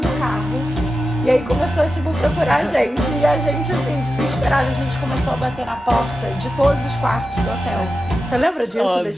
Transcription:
Already playing: lead electric guitar D#4
0.02 fingered electric bass C1, distorted electric guitar C2, kick, snare, crash
0.76 fingered electric bass A#1, distorted electric guitar A#2, kick, crash
1.24 fingered electric bass C1, distorted electric guitar C2
1.49 fingered electric bass F1, distorted electric guitar F2, kick, crash
2.12 snare
2.23 fingered electric bass D#1, distorted electric guitar D#2, kick, crash
2.46 fingered electric bass C1, distorted electric guitar C2
2.96 fingered electric bass A#1, distorted electric guitar A#2, lead electric guitar G5, kick, snare, crash
3.70 fingered electric bass C2, distorted electric guitar C3, lead electric guitar F5, snare
3.94 lead electric guitar G5
4.18 lead electric guitar F5, snare
4.31 floor tom
4.44 fingered electric bass C1, distorted electric guitar C2, lead electric guitar D#5, kick, crash
5.05 snare
5.17 fingered electric bass D#1, distorted electric guitar D#2, kick, crash
5.39 fingered electric bass C1, distorted electric guitar C2
5.67 lead electric guitar A#5
5.90 fingered electric bass C1, distorted electric guitar C2, lead electric guitar F5, kick, snare, crash
6.41 lead electric guitar A#5
6.63 fingered electric bass A#1, distorted electric guitar A#2, lead electric guitar G5, kick, crash
7.10 fingered electric bass C1, distorted electric guitar C2
7.37 fingered electric bass F1, distorted electric guitar F2, kick, crash
8.10 fingered electric bass D#1, distorted electric guitar D#2, kick, crash
8.34 fingered electric bass C1, distorted electric guitar C2

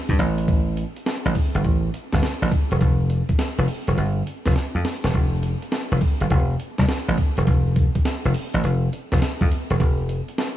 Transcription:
0.09 slap bass G2, kick
0.19 slap bass A1, closed hi-hat
0.38 closed hi-hat
0.48 kick, closed hi-hat
0.77 closed hi-hat
0.96 closed hi-hat
1.06 snare, closed hi-hat
1.25 slap bass A1
1.35 kick, open hi-hat
1.55 slap bass G1, closed hi-hat
1.64 slap bass A1, kick, closed hi-hat
1.94 closed hi-hat
2.12 slap bass G1, kick, snare, closed hi-hat
2.23 muted slap bass stroke, snare, closed hi-hat
2.42 slap bass A1
2.52 kick, closed hi-hat
2.71 slap bass E1, closed hi-hat
2.81 slap bass F1, kick, closed hi-hat
3.10 closed hi-hat
3.29 kick, closed hi-hat
3.39 snare, closed hi-hat
3.58 slap bass F1
3.68 open hi-hat
3.87 slap bass E1, closed hi-hat
3.97 slap bass G1, closed hi-hat
4.27 closed hi-hat
4.46 slap bass F1, kick, snare, closed hi-hat
4.56 snare, closed hi-hat
4.75 slap bass F2
4.85 snare, open hi-hat
5.04 slap bass E1, snare, closed hi-hat
5.14 slap bass F1, kick, closed hi-hat
5.43 closed hi-hat
5.62 closed hi-hat
5.72 snare, closed hi-hat
5.92 slap bass F1
6.01 kick, open hi-hat
6.20 slap bass G1, closed hi-hat
6.30 slap bass F1, kick, closed hi-hat
6.60 closed hi-hat
6.78 slap bass C2, kick, snare, closed hi-hat
6.89 muted slap bass stroke, snare, closed hi-hat
7.08 slap bass A1
7.18 kick, closed hi-hat
7.37 slap bass E1, closed hi-hat
7.47 slap bass F1, kick, closed hi-hat
7.76 kick, closed hi-hat
7.95 kick, closed hi-hat
8.05 snare, closed hi-hat
8.25 slap bass F1
8.34 open hi-hat
8.54 slap bass A1, closed hi-hat
8.64 slap bass F1, closed hi-hat
8.93 closed hi-hat
9.12 slap bass F1, kick, snare, closed hi-hat
9.22 snare, closed hi-hat
9.41 slap bass F2, kick
9.51 closed hi-hat
9.70 slap bass E1, closed hi-hat
9.80 slap bass F1, kick, closed hi-hat
10.09 closed hi-hat
10.28 closed hi-hat
10.38 snare, closed hi-hat

